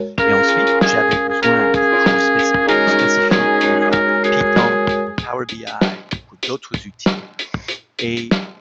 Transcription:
0.18 vibraphone C#4 G#4 A#4 F5, muted trumpet A#4, kick, closed hi-hat
0.34 string section C#4 F4 A#4
0.48 string section C#4 F4 G#4, closed hi-hat
0.67 closed hi-hat
0.81 muted trumpet G#4, snare, closed hi-hat
1.11 kick, closed hi-hat
1.30 muted trumpet G#4
1.42 vibraphone C#4 G#4 A#4 F5, muted trumpet A#4, closed hi-hat
1.59 string section C#4 F4 G#4
1.74 muted trumpet G#4, kick, closed hi-hat
1.93 string section C#4 F4 A#4
2.04 vibraphone C#4 G#4 A#4 F5, snare, closed hi-hat
2.37 vibraphone C#4 G#4 A#4 F5, closed hi-hat
2.54 kick
2.67 vibraphone G#3 F#4 A#4 C#5, string section C#4 D#4 G#4, muted trumpet A#4, closed hi-hat
2.86 snare
2.99 closed hi-hat
3.18 string section D#4 F#4 A#4
3.30 string section C#4 D#4 G#4, muted trumpet G#4, snare, closed hi-hat
3.61 vibraphone G#3 F#4 A#4 C#5, closed hi-hat
3.81 muted trumpet G#4
3.92 muted trumpet A#4, kick, closed hi-hat
4.24 vibraphone G#3 F#4 A#4 C#5, muted trumpet G#4, closed hi-hat
4.41 kick
4.56 snare, closed hi-hat
4.87 kick, closed hi-hat
5.18 kick, closed hi-hat
5.49 closed hi-hat
5.67 closed hi-hat
5.81 snare, closed hi-hat
6.11 kick, closed hi-hat
6.43 closed hi-hat
6.74 kick, closed hi-hat
7.06 snare, closed hi-hat
7.39 closed hi-hat
7.54 kick
7.68 closed hi-hat
7.99 closed hi-hat
8.17 closed hi-hat
8.31 snare, closed hi-hat

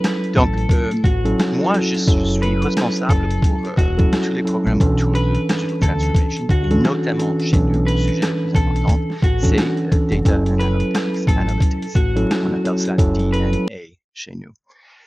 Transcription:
Already playing: tine electric piano F#3 C#4 E4 A4, clean electric guitar B4
0.04 cross-stick, snare, closed hi-hat
0.24 closed hi-hat
0.36 fingered electric bass A1, clean electric guitar A4, kick, closed hi-hat
0.58 closed hi-hat
0.70 kick, closed hi-hat
0.92 closed hi-hat
1.04 fingered electric bass A1, clean electric guitar F#4, kick, closed hi-hat
1.25 tine electric piano F#3 C#4 E4 A4, closed hi-hat
1.40 cross-stick, snare, closed hi-hat
1.73 tine electric piano F#3 C#4 E4 A4, closed hi-hat
1.94 closed hi-hat
2.07 fingered electric bass F#1, tine electric piano F#3 C#4 E4 A4, kick, closed hi-hat
2.28 closed hi-hat
2.42 clean electric guitar B4, closed hi-hat
2.62 closed hi-hat
2.77 cross-stick, snare, closed hi-hat
2.96 closed hi-hat
3.09 fingered electric bass F#1, clean electric guitar A4, kick, closed hi-hat
3.30 closed hi-hat
3.42 kick, closed hi-hat
3.64 closed hi-hat
3.77 fingered electric bass E1, clean electric guitar F#4, kick, closed hi-hat
3.97 tine electric piano F#3 C#4 E4 A4, kick, closed hi-hat
4.12 cross-stick, snare, closed hi-hat
4.44 tine electric piano F#3 C#4 E4 A4, closed hi-hat
4.66 fingered electric bass A#1, closed hi-hat
4.79 fingered electric bass B1, tine electric piano E3 C#4 D4 A4, kick, closed hi-hat
5.01 closed hi-hat
5.15 clean electric guitar B4, closed hi-hat
5.35 closed hi-hat
5.49 cross-stick, snare, closed hi-hat
5.69 closed hi-hat
5.82 fingered electric bass D2, clean electric guitar A4, kick, closed hi-hat
6.03 closed hi-hat
6.15 kick, closed hi-hat
6.37 closed hi-hat
6.50 fingered electric bass D2, clean electric guitar F#4, kick, closed hi-hat
6.71 tine electric piano E3 C#4 D4 A4, closed hi-hat
6.85 cross-stick, snare, closed hi-hat
7.18 tine electric piano E3 C#4 D4 A4, closed hi-hat
7.39 closed hi-hat
7.53 fingered electric bass B1, tine electric piano E3 C#4 D4 A4, kick, closed hi-hat
7.74 closed hi-hat
7.86 clean electric guitar B4, closed hi-hat
8.07 closed hi-hat
8.22 cross-stick, snare, closed hi-hat
8.55 fingered electric bass B1, clean electric guitar A4, kick, closed hi-hat
8.76 closed hi-hat
8.88 kick, closed hi-hat
9.10 snare
9.22 fingered electric bass A1, clean electric guitar F#4, kick, closed hi-hat
9.42 tine electric piano E3 C#4 D4 A4, kick, closed hi-hat
9.58 cross-stick, snare, closed hi-hat
9.78 closed hi-hat
9.92 tine electric piano E3 C#4 D4 A4, kick, closed hi-hat
10.12 fingered electric bass F1, closed hi-hat
10.25 fingered electric bass F#1, tine electric piano F#3 C#4 E4 A4, kick, closed hi-hat
10.46 closed hi-hat
10.60 clean electric guitar B4, closed hi-hat
10.80 closed hi-hat
10.95 cross-stick, snare, closed hi-hat
11.14 closed hi-hat
11.27 fingered electric bass A1, clean electric guitar A4, kick, closed hi-hat
11.49 closed hi-hat
11.60 kick, closed hi-hat
11.82 closed hi-hat
11.95 fingered electric bass A1, clean electric guitar F#4, kick, closed hi-hat
12.16 tine electric piano F#3 C#4 E4 A4, closed hi-hat
12.31 cross-stick, snare, closed hi-hat
12.64 tine electric piano F#3 C#4 E4 A4, closed hi-hat
12.85 closed hi-hat
12.98 fingered electric bass F#1, tine electric piano F#3 C#4 E4 A4, kick, closed hi-hat
13.19 closed hi-hat
13.32 clean electric guitar B4, closed hi-hat
13.53 closed hi-hat

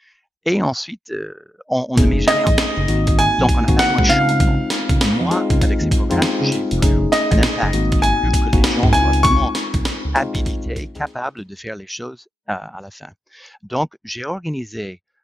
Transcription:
1.97 analog synth bass F#1, tine electric piano A3 C#4 D#4 G#4, kick, closed hi-hat
2.28 grand piano D#5, snare, closed hi-hat
2.47 analog synth bass A1, kick, closed hi-hat
2.58 snare, closed hi-hat
2.77 analog synth bass F#1
2.88 analog synth bass G#1, tine electric piano A#3 C4 D#4 F#4, closed hi-hat
3.07 kick, closed hi-hat
3.19 grand piano G#5, closed hi-hat
3.38 analog synth bass A#1
3.49 kick, closed hi-hat
3.68 analog synth bass G#1, tine electric piano A#3 C4 D#4 F#4, kick, closed hi-hat
3.79 grand piano F#5, snare, closed hi-hat
3.98 analog synth bass G#2, kick
4.09 analog synth bass C#2, tine electric piano G#3 C4 D#4 F4, grand piano F5, closed hi-hat
4.29 closed hi-hat
4.40 kick, closed hi-hat
4.70 snare, closed hi-hat
4.89 analog synth bass C#2, kick, closed hi-hat
5.01 snare, closed hi-hat
5.20 analog synth bass F2
5.31 tine electric piano G#3 C4 D#4 F4, closed hi-hat
5.50 analog synth bass C#2, kick, closed hi-hat
5.62 analog synth bass D#2, kick, closed hi-hat
5.81 analog synth bass D#2
5.91 kick, closed hi-hat
6.10 analog synth bass F2, tine electric piano G#3 C4 D#4 F4, closed hi-hat
6.22 snare, closed hi-hat
6.41 analog synth bass C#3
6.52 closed hi-hat
6.71 analog synth bass F1, closed hi-hat
6.82 analog synth bass F#1, tine electric piano A3 C#4 D#4 G#4, kick, closed hi-hat
7.12 grand piano D#5, snare, closed hi-hat
7.32 analog synth bass A1, kick, closed hi-hat
7.43 snare, closed hi-hat
7.62 analog synth bass F#1
7.73 analog synth bass G#1, tine electric piano A#3 C4 D#4 F#4, closed hi-hat
7.92 kick, closed hi-hat
8.02 grand piano G#5, closed hi-hat
8.23 analog synth bass A#1
8.34 kick, closed hi-hat
8.52 analog synth bass G#1, tine electric piano A#3 C4 D#4 F#4, kick, closed hi-hat
8.64 snare, closed hi-hat
8.83 analog synth bass G#2, kick
8.93 analog synth bass C#2, tine electric piano G#3 C4 D#4 E4, grand piano G#5, closed hi-hat
9.02 tine electric piano F4
9.13 closed hi-hat
9.23 grand piano C#6, kick, closed hi-hat
9.55 snare, closed hi-hat
9.74 analog synth bass C2, kick, closed hi-hat
9.85 snare, closed hi-hat
10.05 analog synth bass C#2
10.15 tine electric piano G#3 C4 D#4 F4, closed hi-hat
10.35 analog synth bass A#1, kick, closed hi-hat
10.46 analog synth bass C2, kick, closed hi-hat
10.66 analog synth bass C2
10.76 kick, closed hi-hat
10.95 analog synth bass C#2, tine electric piano G#3 C4 D#4 G#4, closed hi-hat
11.07 snare, closed hi-hat
11.26 analog synth bass C#3, snare
11.37 snare, closed hi-hat
11.56 analog synth bass C2, snare, closed hi-hat

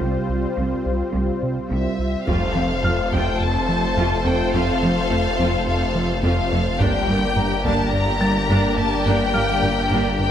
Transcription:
Already playing: analog synth pad G3 C4 F4 C5, grand piano C5 C6
0.01 analog synth bass C2, cello section C2
0.29 analog synth bass C2
0.58 analog synth bass C2, cello section C2
0.86 analog synth bass C2
1.15 analog synth bass C2, cello section C2
1.43 analog synth bass C3
1.71 analog synth bass C2, cello section C2, violin section E5
1.99 analog synth bass C2
2.27 detuned saw bass F1, analog synth bass F2, cello section F2, analog synth pad A3 C4 F4 C5, viola section A3 F4, violin section A4 C5 F5, taiko
2.55 cello section F2, analog synth bass F3, viola section A3 C4
2.84 analog synth bass F2, cello section F2, viola section A3, grand piano F6
3.12 analog synth bass F2, cello section F2, viola section A3 F4, violin section G5, taiko
3.40 analog synth bass F2, violin section A5
3.69 analog synth bass F3
3.97 analog synth bass F2, cello section F2, viola section A3 F4
4.25 analog synth bass F2, cello section F2, viola section A3 C4, grand piano A4 A5, violin section G5
4.54 cello section F2, analog synth bass F2, viola section A3 F4, violin section F5
4.82 cello section F2, analog synth bass F3, viola section A3 C4
5.10 cello section F2, analog synth bass F2, viola section A3
5.39 cello section F2, analog synth bass F2, viola section A3 F4
5.67 analog synth bass F2, violin section F5
5.95 analog synth bass F3
6.23 analog synth bass F2, cello section F2, viola section A3 F4, violin section F5
6.52 analog synth bass F2, cello section F2, viola section A3 C4
6.80 detuned saw bass G1, analog synth bass G2, cello section G2, analog synth pad G3 A#3 D4 D5, viola section A#3 D4, violin section G4 A#4 G5, taiko
7.08 cello section G2, analog synth bass G3, viola section A#3
7.36 analog synth bass G2, cello section G2, viola section G3 A#3, grand piano A#5
7.65 analog synth bass G2, cello section G2, viola section A#3 D4, violin section A5, taiko
7.93 analog synth bass G2, violin section A#5
8.21 analog synth bass G3, grand piano A6
8.49 analog synth bass G2, cello section G2, viola section A#3 D4
8.77 analog synth bass G2, cello section G2, viola section A#3, violin section A5
9.05 analog synth bass G2, cello section G2, viola section A#3 D4, violin section G5
9.34 cello section G2, analog synth bass G3, viola section A#3, grand piano F5 F6
9.62 analog synth bass G2, cello section G2, viola section G3 A#3
9.91 analog synth bass G2, cello section G2, viola section A#3 D4
10.19 analog synth bass G2, violin section G5

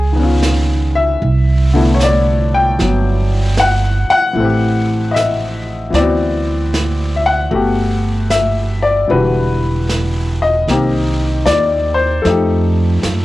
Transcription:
Already playing: upright bass C#2, upright piano G#4
0.12 upright piano D#3 B3
0.19 upright piano C#4 F4
0.42 snare, hi-hat pedal
0.95 upright piano E5
1.22 upright bass C2, brush sweep
1.73 upright piano D3 A3 B3 E4
1.95 upright piano C#5
2.00 upright piano D5, snare, hi-hat pedal
2.54 upright piano G5
2.79 upright bass G1, upright piano F#3 B3, brush sweep, snare
3.57 upright piano F#5, snare, hi-hat pedal
4.10 upright piano F#5, muted upright bass stroke
4.33 upright bass A1, upright piano E3 A3, brush sweep
4.40 upright piano C4 G4
5.11 upright piano D#5 E5
5.16 snare, hi-hat pedal
5.90 upright bass D2, upright piano E3, brush sweep, snare
5.94 upright piano B3 C4 D5
6.01 upright piano F#4
6.74 snare, hi-hat pedal
7.16 upright piano E5
7.26 upright piano F#5
7.51 upright bass G1, upright piano A3 B3 F#4, brush sweep
7.55 upright piano G4
8.30 upright piano E5, snare, hi-hat pedal
8.83 upright piano D5
9.08 upright bass E1, upright piano D3 E3 G3 B4, brush sweep
9.13 upright piano F#4
9.89 snare, hi-hat pedal
10.42 upright piano D#5
10.67 upright bass C2, upright piano D#3 A#3 C4 G4, brush sweep, snare
11.46 upright bass D#2, upright piano D5, snare, hi-hat pedal
11.94 upright piano C5
12.22 upright bass F2, upright piano F3 A3 A4, brush sweep, snare
12.27 upright piano D#4 G4
13.03 upright bass F#2, snare, hi-hat pedal

